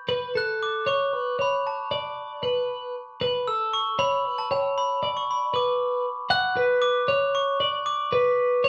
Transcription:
0.09 clean electric guitar B4
0.35 clean electric guitar A4, glockenspiel F#6
0.63 glockenspiel D6
0.86 clean electric guitar C#5, glockenspiel C#6
1.13 clean electric guitar B4
1.39 clean electric guitar C#5, glockenspiel B5
1.67 glockenspiel A5
1.91 clean electric guitar D5
2.43 clean electric guitar B4
3.21 clean electric guitar B4
3.48 clean electric guitar A4, glockenspiel E6
3.73 glockenspiel C#6
3.99 clean electric guitar C#5, glockenspiel B5
4.25 clean electric guitar B4
4.38 glockenspiel A5
4.51 clean electric guitar C#5, glockenspiel G5
4.78 glockenspiel B5
5.03 clean electric guitar D5
5.17 glockenspiel C#6
5.31 glockenspiel B5
5.54 clean electric guitar B4, glockenspiel D6
6.30 clean electric guitar F#5, glockenspiel F#6
6.57 clean electric guitar B4
6.82 glockenspiel D6
7.08 clean electric guitar C#5
7.35 glockenspiel C#6
7.60 clean electric guitar D5
7.86 glockenspiel D6
8.13 clean electric guitar B4
8.64 clean electric guitar C#5

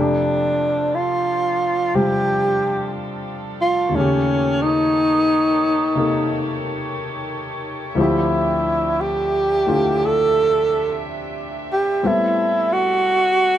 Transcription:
Already playing: grand piano F2 C3 A3 D4 G4, string section F3 D4 G4 A4, alto saxophone D4
0.95 alto saxophone F4
1.94 grand piano C3 G3 C4 F4, alto saxophone G4
3.62 alto saxophone F4
3.89 grand piano D#2 A#2
3.94 grand piano C#3 A3, string section D#3 C#5, alto saxophone C#4
4.00 grand piano G4
4.62 alto saxophone D#4
5.95 grand piano C3 A#3 D#4 A4
7.95 grand piano D2 A2 F3 C4 E4, string section C3 D4
7.99 alto saxophone E4, grand piano G4, string section E5
9.01 alto saxophone G4
9.66 grand piano A2 D3 A3 D4 F4
10.05 alto saxophone A4
11.73 alto saxophone G4
11.99 string section G3 A4
12.03 grand piano A2 G3 B3 C4 A4, alto saxophone E4
12.73 alto saxophone F#4

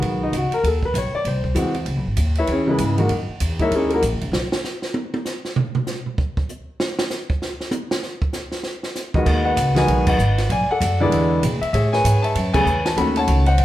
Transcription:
Already playing: grand piano D#3 G#3 B3 F#4
0.02 upright bass B1, kick, ride
0.23 grand piano D#4
0.33 upright bass C#2, kick, hi-hat pedal, ride
0.37 grand piano F#4
0.52 grand piano A#4, ride
0.63 upright bass D#2, kick, ride
0.67 grand piano A4
0.83 grand piano B4, kick
0.94 upright bass B1, kick, hi-hat pedal, ride
0.98 grand piano C#5
1.12 grand piano D5, muted upright bass stroke
1.25 upright bass C2, grand piano C5, kick, ride
1.44 kick
1.55 upright bass E2, grand piano E3 G#3 C4 F#4, kick, hi-hat pedal, ride
1.74 ride
1.85 upright bass C#2, kick, ride
1.96 upright bass B1
2.06 upright bass G#1
2.17 upright bass D#2, kick, hi-hat pedal, ride
2.35 grand piano E4 C#5 E5, ride
2.40 grand piano B4
2.47 upright bass E2, kick, ride
2.52 grand piano C#4 E4 G#4 C#5
2.67 grand piano C#3 G#3 B3 E4 B4
2.71 grand piano G#4
2.78 upright bass G#2, kick, hi-hat pedal, ride
2.98 grand piano D#3 G#3 A#3 F#4, ride
3.09 upright bass F#2, kick, ride
3.28 muted upright bass stroke
3.40 upright bass E2, kick, hi-hat pedal, ride
3.59 grand piano G#3 A#3 D#4 E4 A#4 C#5 E5, kick, ride
3.71 upright bass D#2, kick, ride
3.75 grand piano C#4 G#4 A#4 C#5
3.90 grand piano A#3 E4 F#4 A#4, ride
4.02 upright bass A#1, kick, hi-hat pedal, ride
4.12 upright bass F#1
4.21 upright bass E1, ride
4.32 upright bass B1, snare
4.52 snare
4.64 snare, hi-hat pedal
4.82 snare
4.94 high tom
5.14 high tom
5.25 snare, hi-hat pedal
5.45 snare
5.56 floor tom
5.75 floor tom
5.87 snare, hi-hat pedal
6.06 floor tom
6.18 kick
6.37 kick
6.49 hi-hat pedal
6.80 snare
6.99 snare
7.10 snare, hi-hat pedal
7.30 kick
7.42 snare
7.61 snare
7.71 hi-hat pedal, high tom
7.91 snare
8.03 snare
8.22 kick
8.33 snare, hi-hat pedal
8.52 snare
8.63 snare
8.83 snare
8.95 snare, hi-hat pedal
9.14 grand piano D#3 G#3 B3 F#4 D#5, kick
9.26 upright bass D#2, grand piano F#4 B4 D#5, kick, crash
9.45 grand piano B4 D#5 F#5
9.56 upright bass C#2, kick, hi-hat pedal, ride
9.75 grand piano D#3 G#3 B3 F#4 B4 D#5 G#5, snare, ride
9.88 upright bass B1, kick, ride
10.07 grand piano B4 D#5 F#5, kick, crash
10.18 upright bass G#1, hi-hat pedal
10.38 snare, ride
10.49 upright bass B1, grand piano D5 G#5, kick, ride
10.68 grand piano A4 D5 F#5, muted upright bass stroke
10.80 upright bass F#2, kick, hi-hat pedal, ride
11.00 grand piano D3 G#3 B3 E4 G#4 B4 D5
11.11 upright bass E2, kick, ride
11.43 upright bass B2, kick, hi-hat pedal, ride
11.61 grand piano E5, muted upright bass stroke, ride
11.73 upright bass A2, grand piano G#4 C#5 E5, kick, ride
11.93 grand piano B4 C#5 G#5, snare
12.04 upright bass G#2, kick, hi-hat pedal, ride
12.22 grand piano C#5 E5 A5, ride
12.35 upright bass F#2, kick, ride
12.54 grand piano C#3 A3 B3 G#4 B4 C#5 G#5, kick, crash
12.66 upright bass E2, hi-hat pedal
12.86 grand piano A5, snare, ride
12.97 upright bass D#2, grand piano D#3 A3 C#4 F#4 F#5 B5, kick, ride
13.16 grand piano C#5 F#5 A5, ride
13.27 upright bass C#2, kick, hi-hat pedal, ride
13.46 grand piano C5 D#5 F#5, ride
13.58 upright bass G#1, kick, ride

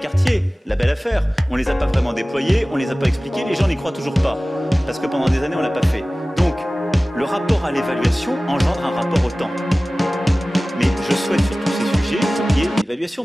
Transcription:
Already playing: grand piano C#4 F#4 A#4 C#5
0.13 sub bass F#2
0.27 sub bass F#2, finger snap, kick
0.69 sub bass F#1
0.83 kick
1.11 sub bass G#1
1.38 finger snap, kick
1.52 sub bass F#1
1.66 sub bass F#1, grand piano C#4 F#4 A#4 C5
1.80 sub bass G#1
1.93 supersaw synth C#3 A#3 G#4, grand piano F4 G#4 C#5, kick, snare, riser
2.49 kick, snare
3.05 kick, snare
3.33 grand piano F4 G#4 A#4 D#5
3.60 kick, snare
4.16 supersaw synth D#3 C#4 F#4, grand piano D#4 F#4 A#4 C#5, kick, snare
4.72 kick, snare
5.27 kick, snare
5.55 grand piano D#4 F#4 A#4 C#5
5.83 kick, snare
6.38 supersaw synth F3 D#4 G#4, grand piano D#4 F4 G#4 C5, kick, snare
6.94 kick, snare
7.49 kick, snare
7.77 grand piano D#4 F4 G#4 D#5
8.05 kick, snare
8.60 grand piano F3 C#4 F4 G#4 C5, supersaw synth C#4 C5, kick, snare, closed hi-hat
8.75 closed hi-hat
9.02 closed hi-hat
9.16 kick, snare, closed hi-hat
9.30 closed hi-hat
9.58 closed hi-hat
9.71 kick, snare, closed hi-hat
9.86 closed hi-hat
9.99 grand piano F3 C#4 F4 G#4 A#4, snare
10.13 closed hi-hat
10.27 kick, snare, closed hi-hat
10.41 closed hi-hat
10.55 snare
10.69 closed hi-hat
10.82 supersaw synth G#3 C#4 A#4, grand piano C#4 F4 G#4 A#4, kick, snare, closed hi-hat, shaker
10.97 closed hi-hat, shaker
11.11 snare, open hi-hat, shaker
11.25 closed hi-hat, shaker
11.38 kick, snare, closed hi-hat, shaker
11.53 closed hi-hat, shaker
11.66 snare, open hi-hat, shaker
11.80 closed hi-hat, shaker
11.94 kick, snare, closed hi-hat, shaker
12.08 closed hi-hat, shaker
12.22 grand piano C#4 F4 G#4 A#4, snare, open hi-hat, shaker
12.36 closed hi-hat, shaker
12.49 kick, snare, closed hi-hat, shaker
12.63 closed hi-hat, shaker
12.77 snare, open hi-hat, shaker

